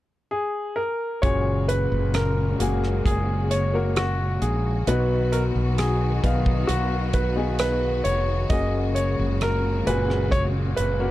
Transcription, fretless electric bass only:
1.23 F#1
1.92 F#1
2.60 F#1
3.06 F#1
4.42 A#1
4.87 B1
5.56 B1
6.24 B1
6.69 B1
8.05 F1
8.50 F#1
9.19 F#1
9.87 F#1
10.78 F#1

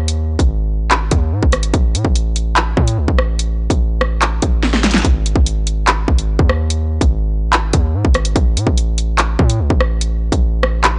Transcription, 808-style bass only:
Already playing: D#2
0.39 G#1
0.80 A1
0.96 G#1
1.12 D#2
1.32 G#2
1.43 G#1
1.74 A1
1.94 A2
2.05 A1
2.77 A2
2.98 C#2
3.08 A1
3.70 A1
4.42 A1
5.05 G#1
5.36 G#1
6.08 G#1
6.39 D#2
7.01 G#1
7.43 A1
7.58 G#1
7.74 D#2
7.94 G#2
8.05 G#1
8.36 A1
8.56 A2
8.67 A1
9.39 A2
9.60 C#2
9.70 A1
10.32 A1

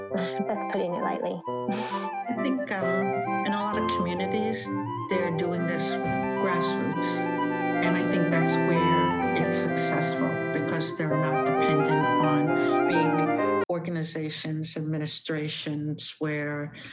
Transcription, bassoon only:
0.10 C3
1.47 B2
2.81 C3
3.73 F2
4.18 G2
5.11 G2
5.58 C3
6.96 B2
8.32 C3
8.78 F2
9.22 G2
9.69 C3
11.11 C3
11.58 D#3
12.03 B2
12.49 C3
12.95 A#2
13.40 G#2

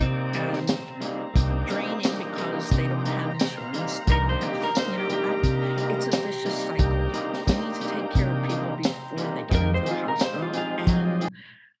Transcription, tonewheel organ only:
Already playing: A#3 D#4 G4 D5
1.34 A#3 D4 D#4 G4
2.03 A#3 D4 D#4 G4
3.39 G5
3.57 F5
4.05 A#3 D4 D#4 G4
4.75 A#3 D4 D#4 A#4
6.77 A#3 D4 D#4 G4
7.45 A#3 D4 D#4 G4
9.49 G#3 C4 D#4 G4
10.18 G#3 C4 D#4 G4

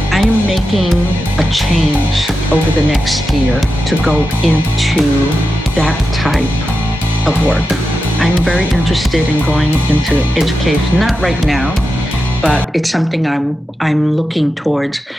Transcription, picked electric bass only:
Already playing: G1
0.23 G1
0.57 G1
0.92 G1
1.26 G1
1.60 G1
1.95 G1
2.30 G1
2.63 G1
2.94 G1
3.29 G1
3.63 A1
3.99 A1
4.32 A1
4.66 A1
4.99 A1
5.32 A1
5.67 A1
6.00 A1
6.34 A1
6.68 A1
7.01 A1
7.36 A1
7.71 A1
8.04 A1
8.38 A1
8.72 A1
9.05 B1
9.41 B1
9.75 B1
10.08 B1
10.41 B1
10.77 B1
11.09 B1
11.43 B1
11.77 B1
12.13 B1
12.47 B1

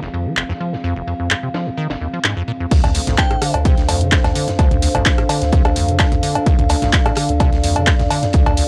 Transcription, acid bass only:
0.02 F1
0.14 F2
0.26 F3
0.37 F1
0.49 F2
0.60 F3
0.73 F2
0.84 F2
0.96 F1
1.07 F2
1.20 F2
1.31 G2
1.43 C3
1.54 F3
1.67 F2
1.78 D#3
1.90 F1
2.01 D#2
2.13 F3
2.25 G#2
2.37 F2
2.48 A#2
2.60 F2
2.71 D2
2.84 D1
2.95 D2
3.07 D2
3.18 E2
3.31 A2
3.42 D3
3.54 D2
3.65 C3
3.78 D1
3.89 D2
4.01 D3
4.12 D1
4.24 D2
4.35 D3
4.48 D2
4.59 D2
4.71 D1
4.82 D2
4.95 D2
5.06 E2
5.18 A2
5.29 D3
5.42 D2
5.53 C3
5.65 D1
5.76 D2
5.88 D3
6.00 D1
6.12 D2
6.23 D3
6.35 D2
6.46 D2
6.59 D1
6.70 D2
6.82 D2
6.93 E2
7.06 A2
7.17 D3
7.29 D2
7.40 C3
7.53 D1
7.64 D2
7.76 D3
7.87 D1
7.99 D2
8.11 D3
8.23 D2
8.34 D2
8.46 D1
8.57 D2

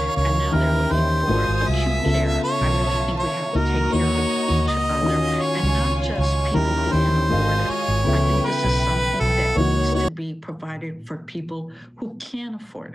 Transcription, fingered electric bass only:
0.17 C#2
0.54 D#2
0.91 D#2
1.29 G#1
1.48 G#1
1.68 C2
2.06 C#2
2.61 B1
3.55 C#2
3.94 D#2
4.50 D#2
4.69 C#2
5.06 D#2
5.63 C#2
6.18 C#2
6.56 D#2
6.93 D#2
7.31 G#1
7.69 muted fingered electric bass stroke
7.88 G#1
8.07 C#2
8.64 B1
9.21 B1
9.57 C#2

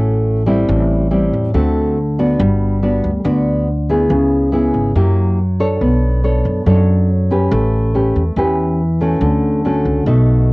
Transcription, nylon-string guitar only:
Already playing: A2 A3 C#4 F#4
0.46 G3 C4 E4
0.69 A2
1.11 G3 C4 E4
1.54 D3 A3 C4 F#4
2.19 B3 D4 F#4
2.40 G3
2.83 B3 D4 F#4
3.24 D3 B3 D4 F#4
3.89 B3 E4 G#4
4.10 C#3
4.52 B3 E4 G#4
4.95 F#3 A#3 E4 G4
5.60 D4 A4 C#5
5.81 B3
6.24 D4 A4 C#5
6.66 F#3 D4 A4 C#5
7.31 C#4 G4 B4
7.51 A3
7.95 C#4 G4 B4
8.37 E3 C#4 G4 B4
9.01 A3 C#4 F#4
9.22 D3
9.65 A3 C#4 F#4
10.07 B2 A3 D#4 F#4

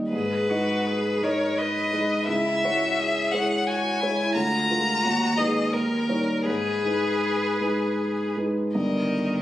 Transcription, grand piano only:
Already playing: D#2 G3 D#4 D#5
0.13 G#2
0.50 G#3 D#4 D#5
1.22 G#3 D#4 D#5
1.93 G#3 D#4 D#5
2.28 C#2
2.64 G#3 E4 C#5
3.33 G#3 E4 C#5
4.03 G#3 E4 C#5
4.35 D2
4.70 G#3 F4 A#4
5.04 D#2
5.38 G#3 D#4 B4
5.73 D#2
6.09 G3 D#4 C#5
6.47 G#2
6.84 G#3 D#4 B4
7.60 G#3 D#4 B4
8.37 G#3 D#4 B4
8.75 G1 G2

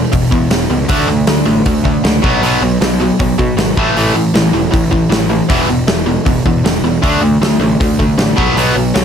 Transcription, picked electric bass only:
0.14 E1
0.32 E2
0.51 E1
0.70 C#2
0.90 D2
1.08 D2
1.28 D2
1.46 A1
1.66 D2
2.04 C#2
2.23 B1
2.42 B1
2.61 B1
2.80 B1
3.20 B1
3.39 B2
3.57 G#1
3.77 A1
3.96 A1
4.14 A1
4.34 A1
4.53 E1
4.74 A1
5.10 A1
5.50 E1
5.68 E1
5.88 E1
6.26 E1
6.46 E2
6.64 E1
6.82 E1
7.03 D2
7.21 D2
7.40 D2
7.59 A1
7.80 D2
8.17 A1
8.38 B1
8.56 B1
8.76 B1
8.95 B1

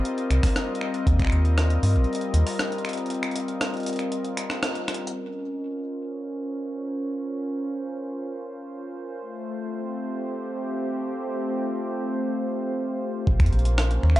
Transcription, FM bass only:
0.31 C2
1.07 D#2
1.20 A#1
1.32 D#2
1.83 G2
1.96 A#1
2.34 D#2
13.27 A#1
13.40 F2
13.53 A#1
14.03 D#2
14.16 F1

